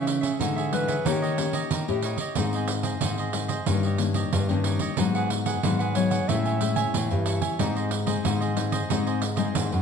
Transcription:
Already playing: nylon-string guitar C#3 E3 G#3 D#4
0.07 muted cavaquinho stroke, pandeiro
0.21 cavaquinho G#4 C#5 E5, pandeiro
0.39 nylon-string guitar G#2 D3 E3 G#3 D#4, cavaquinho D#4 G#4 C#5 E5, pandeiro
0.56 cavaquinho G#4 C#5 E5, pandeiro
0.72 nylon-string guitar E3 G#3 D#4, clarinet B4, pandeiro
0.88 cavaquinho G#4 C#5 E5, pandeiro
1.05 nylon-string guitar D#3 A#3 C#4 G4, cavaquinho D#4 G4 C#5 D#5, clarinet C#5, pandeiro
1.22 cavaquinho G4 C#5 D#5, pandeiro
1.37 nylon-string guitar A#3 C#4 G4, muted cavaquinho stroke, pandeiro
1.53 cavaquinho G4 C#5 D#5, pandeiro
1.70 nylon-string guitar D#3, pandeiro
1.88 nylon-string guitar A2 C#4 G4, pandeiro
2.02 cavaquinho D#4 G4 C#5 D#5, pandeiro
2.18 cavaquinho G4 C#5 D#5, pandeiro
2.35 nylon-string guitar G#2 D#3 G#3 C4, cavaquinho D#4 G#4 C5 D#5, pandeiro
2.53 cavaquinho G#4 C5 D#5, pandeiro
2.68 muted cavaquinho stroke, pandeiro
2.83 cavaquinho G#4 C5 D#5, pandeiro
3.01 nylon-string guitar G#2 D#3 G#3 C4, cavaquinho D#4 G#4 C5 D#5, pandeiro
3.18 cavaquinho G#4 C5 D#5, pandeiro
3.33 nylon-string guitar D#3 G#3 C4, pandeiro
3.48 cavaquinho G#4 C5 D#5, pandeiro
3.66 nylon-string guitar G2 D#3 A#3 C#4, cavaquinho D#4 G4 C#5 D#5, pandeiro
3.83 cavaquinho G4 C#5 D#5, pandeiro
3.98 nylon-string guitar D#3 A#3 C#4, muted cavaquinho stroke, pandeiro
4.14 cavaquinho G4 C#5 D#5, pandeiro
4.33 nylon-string guitar G2, pandeiro
4.48 nylon-string guitar G2 D#3 A#3 C#4, pandeiro
4.64 cavaquinho D#4 G4 C#5 D#5, pandeiro
4.79 cavaquinho G4 C#5 D#5, pandeiro
4.97 nylon-string guitar G#2 F#3 B3 D#4, cavaquinho D#4 G#4 B4 F#5, pandeiro
5.15 cavaquinho G#4 B4 F#5, pandeiro
5.30 muted cavaquinho stroke, pandeiro
5.46 cavaquinho G#4 B4 F#5, pandeiro
5.63 nylon-string guitar G#2 D#3 F#3 B3 D#4, cavaquinho D#4 G#4 B4 F#5, pandeiro
5.79 cavaquinho G#4 B4 F#5, pandeiro
5.95 nylon-string guitar F#3 B3 D#4, clarinet C#5, pandeiro
6.11 cavaquinho G#4 B4 F#5, pandeiro
6.28 nylon-string guitar A2 G#3 C#4 E4, cavaquinho A4 C#5 E5 G#5, clarinet E5, pandeiro
6.45 cavaquinho C#5 E5 G#5, pandeiro
6.60 nylon-string guitar G#3 C#4 E4, muted cavaquinho stroke, pandeiro
6.76 cavaquinho C#5 E5 G#5, pandeiro
6.94 nylon-string guitar A2 E3, pandeiro
7.11 nylon-string guitar G2 C#4 E4, pandeiro
7.26 cavaquinho A4 C#5 E5 G#5, pandeiro
7.41 cavaquinho C#5 E5 G#5, pandeiro
7.59 nylon-string guitar G#2 G#3 C4 D#4, cavaquinho D#4 G#4 C5 D#5, pandeiro
7.76 cavaquinho G#4 C5 D#5, pandeiro
7.91 muted cavaquinho stroke, pandeiro
8.06 nylon-string guitar G#3 C4 D#4, cavaquinho G#4 C5 D#5, pandeiro
8.24 nylon-string guitar G#2 D#3, cavaquinho D#4 G#4 C5 D#5, pandeiro
8.41 cavaquinho G#4 C5 D#5, pandeiro
8.56 nylon-string guitar G#3 C4 D#4, pandeiro
8.72 cavaquinho G#4 C5 D#5, pandeiro
8.89 nylon-string guitar G#2 G#3 C4 D#4, cavaquinho D#4 G#4 C5 D#5, pandeiro
9.06 cavaquinho G#4 C5 D#5, pandeiro
9.22 muted cavaquinho stroke, pandeiro
9.36 nylon-string guitar G#3 C4 D#4, cavaquinho G#4 C5 D#5, pandeiro
9.55 nylon-string guitar G#2 D#3, pandeiro
9.72 nylon-string guitar F#2, pandeiro

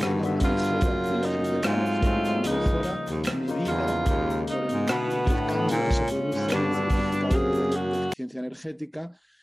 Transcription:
0.00 baritone saxophone G2, tine electric piano D3 G3 B3 F#4, finger snap, cross-stick, shaker
0.23 baritone saxophone G2, tine electric piano D3 G3 B3 E5, closed hi-hat, shaker
0.40 baritone saxophone G2, kick, closed hi-hat, shaker
0.44 tenor saxophone F4
0.63 closed hi-hat, shaker
0.81 baritone saxophone F#2, tine electric piano C#3 F#3 A#3, kick, closed hi-hat, shaker
0.85 tine electric piano F4
1.04 closed hi-hat, shaker
1.23 tenor saxophone D#4, closed hi-hat
1.44 closed hi-hat, shaker
1.63 baritone saxophone G#2, tine electric piano F#3 G#3 A3 C4, tenor saxophone F4, finger snap, cross-stick, closed hi-hat, shaker
1.86 shaker
2.02 baritone saxophone G#2, tine electric piano F#3 G#3 A3, kick, closed hi-hat, shaker
2.07 tine electric piano C4
2.25 closed hi-hat, shaker
2.44 baritone saxophone C#2, tine electric piano C#3 F3 A#3 D#4, tenor saxophone D#4, closed hi-hat, shaker
2.66 kick, shaker
2.83 baritone saxophone D#2, closed hi-hat, shaker
3.07 baritone saxophone D#2, closed hi-hat, shaker
3.24 finger snap, cross-stick, closed hi-hat, shaker
3.47 tine electric piano C#3 A#3 D#4 F4, closed hi-hat, shaker
3.65 baritone saxophone E2, tenor saxophone F4, closed hi-hat, shaker
3.88 closed hi-hat, shaker
4.06 baritone saxophone D#2, tine electric piano C#3 G#3 A#3 D#4, kick, closed hi-hat, shaker
4.30 shaker
4.47 tenor saxophone D#4, closed hi-hat
4.69 baritone saxophone G#2, closed hi-hat, shaker
4.87 baritone saxophone B2, tine electric piano D3 A3 B3 F#4, finger snap, cross-stick, closed hi-hat, shaker
4.91 tenor saxophone B3
5.10 closed hi-hat, shaker
5.27 baritone saxophone A2, tine electric piano D3 A3 B3 D4, kick, closed hi-hat, shaker
5.49 closed hi-hat, shaker
5.67 baritone saxophone A#2, tine electric piano C#3 G#3 A#3 F4, closed hi-hat, shaker
5.72 tenor saxophone C#4
5.91 kick, shaker
6.08 baritone saxophone G#2, closed hi-hat, shaker
6.32 baritone saxophone G#2, closed hi-hat, shaker
6.48 baritone saxophone G2, tine electric piano D3 G3 B3 F#4, finger snap, cross-stick, closed hi-hat, shaker
6.54 tenor saxophone D4
6.71 baritone saxophone G2, tine electric piano D3 G3 B3 A4, shaker
6.89 baritone saxophone G2, kick, open hi-hat, shaker
7.12 closed hi-hat, shaker
7.30 baritone saxophone F#2, tine electric piano C#3 F#3 A#3 F5, kick, closed hi-hat, shaker
7.35 tenor saxophone G#4
7.53 closed hi-hat, shaker
7.72 closed hi-hat
7.76 tenor saxophone F#4
7.93 closed hi-hat, shaker

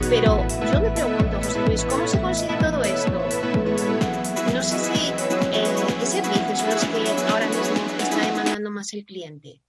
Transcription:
Already playing: clean electric guitar B2 F#3 B3 D#4 B4, supersaw synth B3 D#4 F#4 B4 C#5, riser
0.03 vibraphone F#4, open hi-hat
0.25 clean electric guitar A2 A3 B3 E4 B4, supersaw synth B3 E4 A4 B4 E5, vibraphone F#5, kick
0.49 vibraphone E5, open hi-hat
0.60 clean electric guitar A2 A3 B3 E4 B4, supersaw synth B3 E4 A4 B4 E5
0.73 kick
0.84 clean electric guitar A2 A3 B3 E4 B4
0.96 supersaw synth B3 E4 A4 B4 E5, vibraphone D#5, open hi-hat
1.19 clean electric guitar A2 A3 B3 E4 C#5, kick
1.31 supersaw synth B3 E4 A4 B4 E5
1.43 vibraphone B4, open hi-hat
1.54 clean electric guitar A2 A3 B3 E4 B4, supersaw synth B3 E4 A4 B4 E5
1.67 kick
1.78 clean electric guitar A2 A3 B3 E4 B4, supersaw synth B3 E4 A4 B4 C#5
1.90 vibraphone A4, open hi-hat
2.13 clean electric guitar A2 A3 B3 E4 B4, supersaw synth B3 E4 A4 B4 E5, vibraphone E5, kick
2.37 vibraphone D#5, open hi-hat
2.48 clean electric guitar A2 A3 B3 E4 B4, supersaw synth B3 E4 A4 B4 E5
2.60 kick
2.71 clean electric guitar A2 A3 B3 E4 B4
2.84 supersaw synth B3 E4 A4 B4 E5, vibraphone C#5, open hi-hat
3.07 clean electric guitar A2 A3 B3 E4 C#5, kick
3.19 supersaw synth B3 E4 A4 B4 E5
3.31 vibraphone B4, open hi-hat
3.42 clean electric guitar A2 A3 B3 E4 B4, supersaw synth B3 E4 A4 B4 E5
3.54 kick
3.65 clean electric guitar A2 A3 B3 E4 B4, supersaw synth B3 E4 A4 B4 C#5
3.78 vibraphone A4, open hi-hat
4.00 clean electric guitar F#3 B3 E4 G#4, supersaw synth E4 F#4 G#4 B4 E5, vibraphone F#5, kick, snare, shaker
4.13 shaker
4.25 vibraphone E5, open hi-hat
4.36 clean electric guitar F#3 B3 E4 G#4, supersaw synth E4 F#4 G#4 B4 E5, shaker
4.48 kick, snare, shaker
4.59 clean electric guitar F#3 B3 E4 G#4, shaker
4.71 supersaw synth E4 F#4 G#4 B4 E5, vibraphone D#5, open hi-hat
4.84 shaker
4.94 clean electric guitar F#3 B3 E4 B4, kick, snare, shaker
5.06 supersaw synth E4 F#4 G#4 B4 E5, shaker
5.18 vibraphone C#5, open hi-hat
5.29 clean electric guitar F#3 B3 E4 G#4, supersaw synth E4 F#4 G#4 B4 E5, shaker
5.42 kick, snare, shaker
5.53 clean electric guitar F#3 B3 E4 G#4, supersaw synth E4 F#4 G#4 B4 C#5, shaker
5.65 vibraphone B4, open hi-hat
5.77 shaker
5.88 clean electric guitar B3 E4 G#4, supersaw synth E4 F#4 G#4 B4, vibraphone G#5, kick, snare, shaker
6.01 shaker
6.12 vibraphone F#5, open hi-hat
6.23 clean electric guitar F#3 B3 E4 G#4, supersaw synth E4 F#4 G#4 B4 E5, shaker
6.35 kick, snare, shaker
6.46 clean electric guitar F#3 B3 E4 G#4, shaker
6.59 supersaw synth E4 F#4 G#4 B4 E5, vibraphone E5, open hi-hat
6.71 shaker
6.82 clean electric guitar F#3 B3 E4 B4, kick, snare, shaker
6.94 supersaw synth E4 F#4 G#4 B4 E5, shaker
7.06 vibraphone C#5, open hi-hat
7.17 clean electric guitar F#3 B3 E4 G#4, supersaw synth E4 F#4 G#4 B4 E5, shaker
7.29 kick, snare, shaker
7.40 clean electric guitar F#3 B3 E4 G#4, supersaw synth E4 F#4 G#4 B4 C#5, shaker
7.53 vibraphone B4, open hi-hat
7.65 shaker
7.75 clean electric guitar F#3 B3 E4 G#4, supersaw synth E4 F#4 G#4 E5, vibraphone G#5, kick, snare, shaker
7.88 shaker
7.99 vibraphone F#5, snare, open hi-hat
8.11 clean electric guitar F#3 B3 E4 G#4, supersaw synth E4 F#4 G#4 B4 E5, shaker
8.23 kick, snare, shaker
8.34 clean electric guitar F#3 B3 E4 G#4, shaker
8.46 supersaw synth E4 F#4 G#4 B4 E5, vibraphone E5, snare, open hi-hat

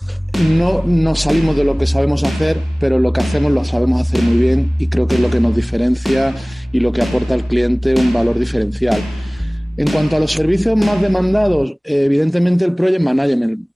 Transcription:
Already playing: analog synth bass F#1
0.34 snare
1.29 snare
1.77 analog synth bass D2
2.25 snare
3.20 snare
4.15 snare
5.10 snare
5.58 analog synth bass B1
6.06 snare
7.01 snare
7.96 snare
8.91 snare
9.39 analog synth bass A1
9.87 snare
10.82 snare

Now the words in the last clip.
no nos salimos de lo que sabemos hacer, pero lo que hacemos lo sabemos hacer muy bien y creo que es lo que nos diferencia y lo que aporta al cliente un valor diferencial. En cuanto a los servicios más demandados, evidentemente el Project Management.